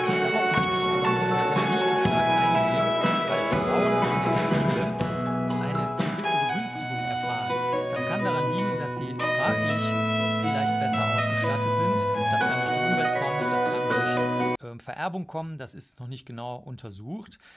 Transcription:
Already playing: B1 B2 C#3 F#3 A3 C#4 F#4 A4 C#5
0.06 F#3 A3 C#4 F#4 A4 C#5 F#5 C#6, snare, ride
0.32 F#3 A3 C#4 F#4 A4 C#5 A5
0.54 B1 B2 F#3 A3 C#4 F#4 A4 C#5 F#5 C#6, kick, ride, tambourine
0.82 F#3 A3 C#4 A4 C#5 A5, ride
1.05 F#3 A3 C#4 F#4 A4 C#5 A5 C#6, ride
1.31 F#3 A3 C#4 A4 C#5 E6, tambourine
1.55 F#3 A3 C#4 F#4 A4 G#5 C#6, snare, ride
1.80 F#3 A3 C#4 F#4 A4 C#5 A5
2.04 B1 B2 E3 G#3 B3 E4 G#4 B4 E5 G#5, kick, ride, tambourine
2.08 B2
2.29 G#3 B3 E4 B4 E5 G#5
2.53 E3 G#3 B3 E4 G#4 B4 E5 B5, ride
2.78 G#3 B3 E4 B4 E5 E6, tambourine
2.99 E3 G#3 B3 D#4 E4 E5
3.03 B3 E4 G#4 B4 E5 B5, snare, ride
3.28 G#3 B3 E4 B4 C#5 E5 G#5
3.50 B1 B2 E3 G#3 B3 E4 G#4 B4 E5, kick, ride, tambourine
3.77 G#3 B3 E4 B4 E5 G#5, ride, tambourine
4.00 E3 G#3 B3 E4 F#4 G#4 B4 C#5 B5, snare
4.25 G#3 B3 E4 G#4 B4 E5 E6, tambourine
4.35 snare
4.49 C#2 E3 G#3 B3 E4 G#4 B4 E5 B5, snare
4.65 snare, tambourine
4.74 B1 G#3 B3 E4 G#4 B4 E5 G#5
4.89 tambourine
4.99 B1 B2 E3 B3 E4 G#4 E5, kick, closed hi-hat
5.26 G#5
5.48 E3 B3 E4 G#4 B5, closed hi-hat
5.73 B3 E4 G#4 E6
5.97 E3 B3 E4 G#4 B5, snare, closed hi-hat
6.24 B3 E4 G#4 G#5
6.49 B2 F#5
6.75 D#4 F#5
6.98 F#4
7.23 B4
7.49 F#4 B4
7.72 D#4 C#5
7.95 B2 D#5
8.21 D#4 B4
8.47 D#4
8.58 F#4
8.72 B4
8.97 F#4
9.19 D#4 D#5
9.45 A2 A3 B3 E4 B4
9.69 B3 E5
9.94 E4
10.20 B4
10.44 E4 F#5
10.69 B3
10.93 A2 E5
11.18 B3 D#5
11.42 E4 B4
11.68 E4
11.92 G#2
12.16 A2 G#5
12.40 B2 F#3 B3 D#4 F#4 B4 F#5
12.66 D#4 D#5 F#5
12.91 F#3 B3 D#4 F#4 F#5
13.05 D#5
13.15 B4 C#5 B5
13.39 F#3 B3 D#4 F#4 B4 F#5
13.65 B3 D#4 F#4 D#5
13.90 B2 F#3 B3 D#4 F#4 B4 D#5
14.15 D#4 B4 D#5
14.39 F#3 B3 D#4 F#4 F#5

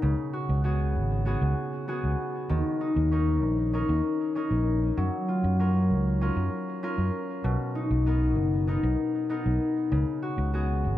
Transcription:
Already playing: F#3 B3 D#4 A#4
0.02 C#2 C#3
0.33 F#4
0.49 C#2
0.64 B3 F#4 G#4
0.96 G#1
1.26 B3 F#4 G#4
1.42 C#2
1.88 B3 F#4 G#4
2.04 C#2
2.49 D#2 D#3
2.81 D#4
2.96 D#2
3.11 C#4 D#4 A#4
3.43 A#1
3.73 C#4 D#4 A#4
3.89 D#2
4.35 C#4 D#4 A#4
4.51 A#1
4.97 F#2 F#3
5.28 F4
5.44 F#2
5.59 C#4 F4 A#4
5.90 C#2
6.21 C#4 F4 A#4
6.36 F#2
6.83 C#4 F4 A#4
6.98 F#2
7.44 B1 B2
7.75 D#4
7.91 B1
8.06 B3 D#4 A#4
8.37 F#1
8.67 B3 D#4 A#4
8.83 B1
9.29 B3 D#4 A#4
9.46 B1
9.92 C#2 C#3
10.22 F#4
10.38 C#2
10.53 B3 F#4 G#4
10.85 G#1

